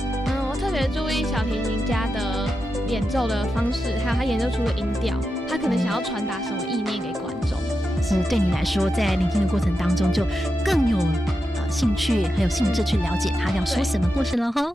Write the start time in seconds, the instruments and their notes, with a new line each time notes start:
Already playing: analog synth bass G1, ambient pad G3 G4 B4 D5, felt piano D4 G4 B4 D5, violin section G5
0.00 felt piano B3, shaker
0.13 felt piano B4, synth arpeggio sound G5, shaker
0.27 synth arpeggio sound D5, felt piano D5, violin section F5, kick, clap, shaker
0.41 felt piano D4, shaker
0.54 felt piano G4, synth arpeggio sound B4, shaker
0.68 felt piano B3, synth arpeggio sound D6, shaker
0.82 felt piano B3, violin section D5, synth arpeggio sound D6, kick, shaker
0.96 felt piano D4, shaker
1.09 felt piano B3, synth arpeggio sound B4, shaker
1.23 felt piano B4, synth arpeggio sound G5, shaker
1.37 felt piano D5, violin section E5, kick, shaker
1.50 felt piano D4, synth arpeggio sound D5, shaker
1.64 felt piano G4, synth arpeggio sound B4, shaker
1.78 felt piano B3, shaker
1.92 felt piano B3, violin section G5, synth arpeggio sound D6, kick, shaker
2.06 felt piano D4, synth arpeggio sound B5, shaker
2.20 felt piano B3, shaker
2.33 felt piano B4, synth arpeggio sound G5, shaker
2.47 synth arpeggio sound D5, felt piano D5, violin section F5, kick, clap, shaker
2.61 felt piano D4, shaker
2.74 felt piano G4, synth arpeggio sound B4, shaker
2.88 felt piano B3, synth arpeggio sound D6, shaker
3.02 analog synth bass C2, ambient pad C4, felt piano C4, violin section D5, synth arpeggio sound C6, kick, shaker
3.16 felt piano E4, shaker
3.29 felt piano C4, synth arpeggio sound C5, shaker
3.40 ambient pad A4, synth arpeggio sound G5, shaker
3.44 felt piano A4
3.55 felt piano C5, violin section E5, ambient pad G5, kick, shaker
3.71 felt piano E4, synth arpeggio sound E5, shaker
3.84 felt piano G4, synth arpeggio sound C5, shaker
3.99 felt piano C4, shaker
4.12 felt piano C4, violin section G5, synth arpeggio sound C6, kick, shaker
4.26 felt piano E4, synth arpeggio sound A5, shaker
4.39 felt piano C4, violin section E5, shaker
4.53 felt piano A4, synth arpeggio sound G5, shaker
4.67 felt piano C5, synth arpeggio sound E5, kick, clap, shaker
4.81 felt piano E4, shaker
4.95 felt piano G4, synth arpeggio sound C5, shaker
5.08 felt piano C4, synth arpeggio sound C6, shaker
5.22 felt piano C4, violin section D5, synth arpeggio sound C6, shaker
5.36 felt piano E4, shaker
5.49 felt piano C4, synth arpeggio sound C5, shaker
5.63 felt piano A4, synth arpeggio sound G5, shaker
5.77 felt piano C5, violin section E5, shaker
5.91 felt piano E4, synth arpeggio sound E5, shaker
6.05 felt piano G4, synth arpeggio sound C5, violin section G5, shaker
6.18 felt piano C4, shaker
6.32 felt piano C4, synth arpeggio sound C6, shaker
6.46 felt piano E4, synth arpeggio sound A5, shaker
6.60 felt piano G4, shaker
6.73 felt piano G4, synth arpeggio sound G5, shaker
6.87 felt piano C4, synth arpeggio sound E5, clap, shaker
7.00 felt piano G5, shaker
7.14 felt piano E4, synth arpeggio sound C5, shaker
7.29 felt piano C4, synth arpeggio sound C6, shaker
7.42 analog synth bass D2, felt piano D4, ambient pad D4, violin section D5, synth arpeggio sound D6, kick, crash, shaker
7.56 felt piano E4, shaker
7.70 felt piano D4, synth arpeggio sound D5, shaker
7.84 felt piano F4, synth arpeggio sound F5, shaker
7.97 felt piano D5, violin section E5, kick, shaker
8.11 felt piano E4, synth arpeggio sound E5, shaker
8.25 felt piano F4, synth arpeggio sound D5, shaker
8.39 felt piano D4, shaker
8.52 felt piano D4, violin section G5, synth arpeggio sound D6, kick, shaker
8.66 felt piano E4, synth arpeggio sound A5, shaker
8.80 felt piano D4, shaker
8.93 felt piano F4, synth arpeggio sound F5, shaker
9.07 felt piano D5, synth arpeggio sound E5, violin section F5, kick, clap, shaker
9.21 felt piano E4, shaker
9.35 felt piano F4, synth arpeggio sound D5, shaker
9.48 felt piano D4, synth arpeggio sound D6, shaker
9.62 felt piano D4, violin section D5, synth arpeggio sound D6, kick, shaker
9.76 felt piano E4, shaker
9.90 felt piano D4, synth arpeggio sound D5, shaker
10.04 felt piano F4, synth arpeggio sound F5, shaker
10.17 felt piano D5, violin section E5, kick, shaker
10.31 felt piano E4, synth arpeggio sound E5, shaker
10.45 felt piano F4, synth arpeggio sound D5, shaker
10.59 felt piano D4, shaker
10.72 felt piano D4, violin section G5, synth arpeggio sound D6, kick, shaker
10.86 felt piano E4, synth arpeggio sound A5, shaker
11.00 felt piano D4, shaker
11.13 felt piano F4, synth arpeggio sound F5, shaker
11.28 felt piano D5, synth arpeggio sound E5, violin section F5, kick, clap, shaker
11.42 felt piano E4, shaker
11.55 felt piano F4, synth arpeggio sound D5, shaker
11.69 felt piano D4, synth arpeggio sound D6, shaker
11.82 felt piano D4, violin section E5, synth arpeggio sound D6, kick, shaker
11.96 felt piano E4, shaker
12.10 felt piano D4, synth arpeggio sound D5, shaker
12.24 felt piano F4, synth arpeggio sound F5, shaker
12.37 felt piano D5, violin section F5, kick, shaker
12.51 felt piano E4, synth arpeggio sound E5, shaker
12.65 felt piano F4, synth arpeggio sound D5, shaker
12.79 felt piano D4, shaker
12.92 felt piano D4, violin section A5, synth arpeggio sound D6, kick, shaker
13.06 felt piano E4, synth arpeggio sound A5, shaker
13.20 felt piano D4, shaker
13.34 felt piano F4, synth arpeggio sound F5, shaker
13.48 felt piano D5, synth arpeggio sound E5, violin section G5, kick, clap, shaker
13.61 felt piano E4, shaker
13.75 felt piano F4, synth arpeggio sound D5, shaker
13.89 felt piano D4, synth arpeggio sound D6, shaker
14.02 felt piano D4, violin section D5, synth arpeggio sound D6, kick, shaker
14.17 felt piano E4, shaker
14.30 shaker